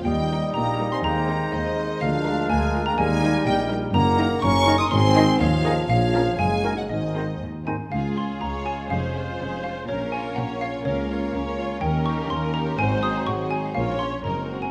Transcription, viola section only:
0.31 G3 D#4
0.80 G3 D#4
1.29 G#3 C4
1.77 G#3 C4
2.26 G#3 F4
2.75 G#3 F4
3.23 G3 D#4
3.71 G3 D#4
4.19 D#3 D#4
4.67 D#3 D#4
5.16 D#3 D#4
5.65 D#3 D#4
6.15 F3 C#4
6.64 D#3 D#4
7.16 D#3 C4
7.67 D#3 C4
8.42 C#5
8.91 C5
9.88 A#4
10.36 C#5
10.85 A#4
11.33 C#5
11.81 A#4
12.79 C5
13.27 G#4
13.76 C#5
14.25 A#4

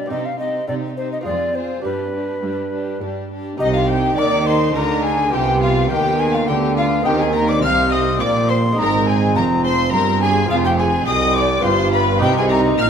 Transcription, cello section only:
0.10 C3
0.68 C3
1.26 F2
1.85 G2
2.43 G2
3.01 G2
3.59 C3
4.18 D#3
4.75 D3
5.34 C3
5.91 D#3
6.49 D3
7.06 D#3
7.64 C3
8.21 A#2
8.78 G#2
9.35 F2
9.92 G2
10.50 F2
11.07 C2
11.65 G2
12.22 C3
12.80 A#2

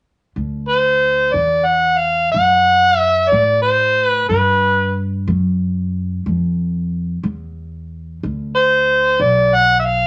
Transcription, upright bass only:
0.36 D2
1.34 E2
2.34 F#2
3.32 A2
4.30 G2
5.28 F#2
6.26 F2
7.24 E2
8.23 D2
9.20 B1

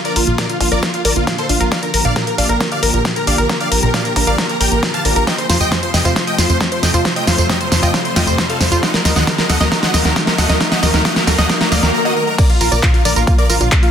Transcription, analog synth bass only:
0.16 A#1
0.27 A#1
0.61 A#1
0.72 A#1
1.05 A#1
1.16 A#1
1.50 A#1
1.61 A#1
1.94 A#1
2.05 A#1
2.38 A#1
2.49 A#1
2.83 A#1
2.94 A#1
3.27 A#1
3.38 A#1
3.72 A#1
3.83 A#1
4.16 A#1
4.27 A#1
4.61 A#1
4.72 A#1
5.05 A#1
5.16 A#1
5.49 F2
5.61 F2
5.94 F2
6.05 F2
6.38 F2
6.50 F2
6.83 F2
6.94 F2
7.27 F2
7.38 F2
7.72 F2
7.83 F2
8.16 F2
8.27 F2
8.61 F2
8.72 F2
9.05 D#2
9.16 D#2
9.50 D#2
9.61 D#2
9.94 D#2
10.05 D#2
10.38 D#2
10.50 D#2
10.83 D#2
10.94 D#2
11.27 D#2
11.38 D#2
11.72 D#2
11.83 D#2
12.61 A#1
12.72 A#1
13.05 A#1
13.16 A#1
13.50 A#1
13.61 A#1

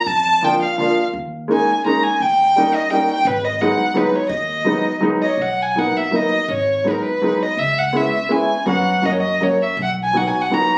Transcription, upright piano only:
0.42 F3 A#3 D4 F4
0.78 F3 A#3 D4 F4
1.48 G#3 A#3 C#4 D#4
1.85 G#3 A#3 C#4 D#4
2.56 G3 A#3 C#4 D#4
2.91 G3 A#3 C#4 D#4
3.61 F#3 G#3 B3 D#4
3.94 F#3 G#3 B3 D#4
4.64 F#3 G#3 B3 D#4
5.00 F#3 G#3 B3 D#4
5.76 F#3 A#3 B3 D#4
6.11 F#3 A#3 B3 D#4
6.84 F#3 G#3 B3 D#4
7.22 F#3 G#3 B3 D#4
7.93 G#3 B3 C#4 E4
8.29 G#3 B3 C#4 E4
8.66 F#3 B3 C#4 F#4
9.02 F#3 A#3 C#4 F#4
9.40 F#3 A#3 C#4 F#4
10.13 F#3 B3 D#4 F#4
10.50 F#3 B3 D#4 F#4

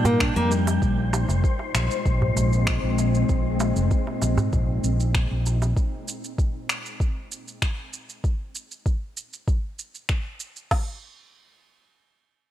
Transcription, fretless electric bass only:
Already playing: A#2
0.36 F2
0.82 A#1
1.28 F1
1.75 A#1
2.06 A#1
2.36 A#1
2.83 A#1
3.29 A#1
3.76 F1
4.22 A#1
4.53 A#1
4.84 A#1
5.31 A#1

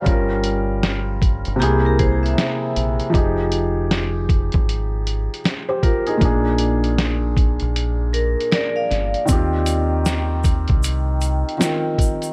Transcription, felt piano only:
Already playing: C5 F5
0.02 G3 C#4
0.06 F4 A#4
1.56 C3 A#3
1.61 E4 G#4
3.10 F3 D#4
3.15 G4 G#4
5.69 G4 C5
5.83 F4 A#4
6.07 D#4 G#4
6.17 A#2 A#3
6.22 D4 G#4
9.25 D#3 C4
9.30 F4 G4
11.58 D#3 C4 F4 A#4

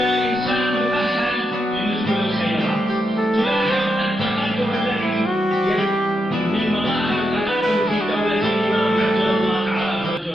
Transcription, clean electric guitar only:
Already playing: B2 F#3 B3 D4 F#4
0.18 B3 D4 F#4
0.45 B2 F#3 B3 D4 F#4
0.73 B3 D4 F#4
1.26 B3 D4 F#4
1.51 F#3 B3 D4 F#4
2.05 A2 E3 G3 C4
2.09 G4
2.31 G3 C4 G4
2.58 A2 E3 G3 C4 G4
2.86 G3 C4 G4
3.38 G3 C4 G4
3.65 E3 G3 C4 G4
4.19 A2 E3 G3 C4 G4
4.45 G3 C4 G4
4.72 A2 E3 G3 C4 G4
4.98 G3 C4 G4
5.51 G3 C4 G4
5.77 E3 G3 C4 G4
6.31 E2 B2 E3 G#3 D4 E4
6.58 E3 G#3 D4 E4
6.84 E2 B2 E3 G#3 D4 E4
7.11 E3 G#3 D4 E4
7.64 E3 G#3 D4 E4
7.90 E3 G#3 D4 E4
8.42 A2 E3 G3 C4 E4
8.70 G3 C4 E4
8.96 A2 E3 G3 C4 E4
9.24 G3 C4 E4
9.76 G3 C4 E4
10.02 E3 G3 C4 E4

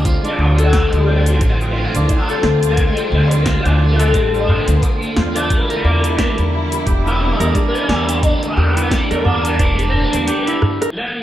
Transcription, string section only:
0.06 D3 A3 C4 F4
5.51 G3 A#3 E4
8.23 D4

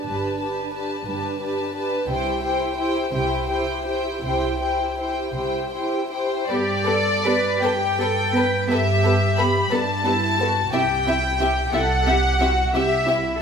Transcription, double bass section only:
0.06 G1
1.07 G1
2.09 C2
3.13 C2
4.23 C2
5.35 C2
6.48 G2
7.62 G2
8.70 G2
9.72 G2
10.72 C2
11.72 C2
12.72 C2

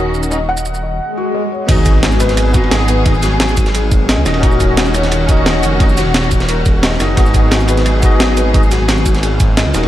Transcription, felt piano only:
Already playing: F#4 A#4
0.32 D#5
0.49 F#5
0.83 D#5
1.17 F#4
1.35 D#5
1.52 C#5
1.69 F#4
2.03 F#4
2.20 B4
2.55 F#4
2.89 B4
3.23 F#4
3.40 F#4
3.75 G#4
4.09 D#5
4.43 F#4
4.77 F#4
4.95 C#5
5.29 F#4
5.63 C#5
5.97 F#4
6.14 F#4
6.49 A#4
6.83 D#5
7.17 F#4
7.52 F#4
7.69 B4
8.03 F#4
8.37 B4
8.72 F#4
8.89 F#4
9.23 G#4
9.57 D#5

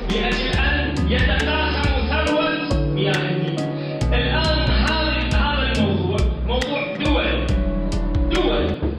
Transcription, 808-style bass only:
Already playing: E1
0.54 D2
0.97 D2
1.20 D2
1.84 D2
2.71 D3
4.02 B1
4.45 B1
4.67 B1
5.32 B1
5.76 F#2
6.19 B1
7.06 B1
7.49 E1
7.93 E1
8.15 E1
8.58 E2

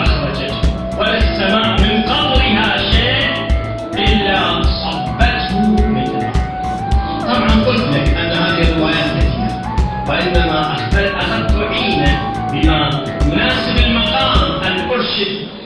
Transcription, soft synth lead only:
0.08 D#5
0.36 E5
1.73 G#5
1.80 F#5
2.23 G5
2.58 E5
2.66 D5
3.23 E5
3.37 E5
3.94 G5
4.37 E5
4.94 F#5
6.37 F#5
6.80 G5
7.22 D5
7.79 E5
8.37 E5
8.94 E5
9.37 F#5
9.65 A5
9.79 G#5
10.07 E5
10.22 F#5
10.94 C#5
11.37 E5
11.80 G5
12.37 F#5
12.66 F#5
12.94 E5
13.80 D#5
14.37 C#5
14.65 G#5

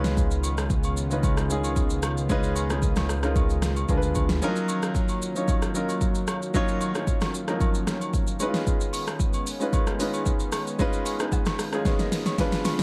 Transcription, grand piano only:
Already playing: G#3 C#4 D#4 F4 B4
1.10 G#3 C#4 D#4 F4 B4
1.50 G#3 C#4 D#4 F4 G#4
2.29 G#3 C#4 D#4 F4 B4
2.70 G#3 C#4 D#4 F4 G#4
3.23 G#3 C#4 D#4 F4 A#4
3.89 G#3 B3 D4 F4 A#4
3.97 B4
4.42 F3 C#4 D#4 F4 A#4
4.48 F#3
5.35 F#3 C#4 D#4 F4 C#5
5.74 F#3 C#4 D#4 F4 A#4
6.54 F#3 C#4 D#4 F4 C#5
6.94 F#3 C#4 D#4 F4 C#5
7.47 F3 C#4 D#4 F4 A#4
7.54 F#3
8.40 G#3 C#4 D#4 E4 B4
8.48 F4
9.60 G#3 C#4 D#4 F4 B4
9.99 G#3 C#4 D#4 F4 B4
10.79 G#3 C#4 D#4 F4 B4
11.19 G#3 C#4 D#4 F4 B4
11.72 G#3 C#4 D#4 F4 G#4
11.86 F4 B4
12.00 A#4 D#5
12.26 G#4 C#5
12.38 G#3 B3 D4 F4 B4

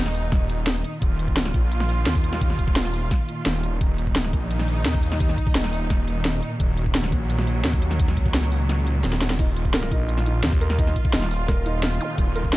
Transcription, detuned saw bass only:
Already playing: D#1
1.02 D#1
1.54 A#1
2.06 D#2
2.59 D#1
3.46 D#1
3.81 D#1
4.33 A#1
4.86 D#2
5.55 D#1
6.60 D#1
7.12 A#1
7.65 D#2
8.17 C#2
9.04 D#1
9.39 D#1
12.18 D#1

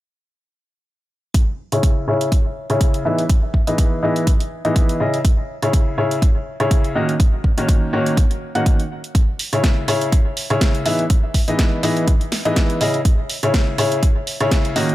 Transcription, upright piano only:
1.72 C#3 E4 G#4 C#5
2.08 C#3 E4 G#4 C#5
2.70 C#3 E4 G#4 C#5
3.05 E3 B3 D#4 E4 G#4 E5
3.67 E3 B3 D#4 E4 G#4 D#5
4.03 E3 B3 D#4 E4 G#4 D#5
4.65 E3 B3 D#4 E4 G#4 D#5
5.00 C#3 E4 G#4 D#5
5.62 C#3 E4 G#4 C#5
5.98 C#3 E4 G#4 C#5
6.60 C#3 E4 G#4 C#5
6.95 D#3 A#3 C#4 D#4 F#4 D#5
7.58 D#3 A#3 C#4 D#4 F#4 C#5
7.93 D#3 A#3 C#4 D#4 F#4 C#5
8.55 D#3 A#3 C#4 D#4 F#4 F#5
9.53 C#3 E4 G#4 C#5
9.88 C#3 E4 G#4 C#5
10.50 C#3 E4 G#4 C#5
10.86 E3 B3 D#4 E4 G#4 E5
11.48 E3 B3 D#4 E4 G#4 D#5
11.83 E3 B3 D#4 E4 G#4 D#5
12.45 E3 B3 D#4 E4 G#4 D#5
12.81 C#3 E4 G#4 D#5
13.43 C#3 E4 G#4 C#5
13.78 C#3 E4 G#4 C#5
14.40 C#3 E4 G#4 C#5
14.76 D#3 A#3 C#4 D#4 F#4 D#5

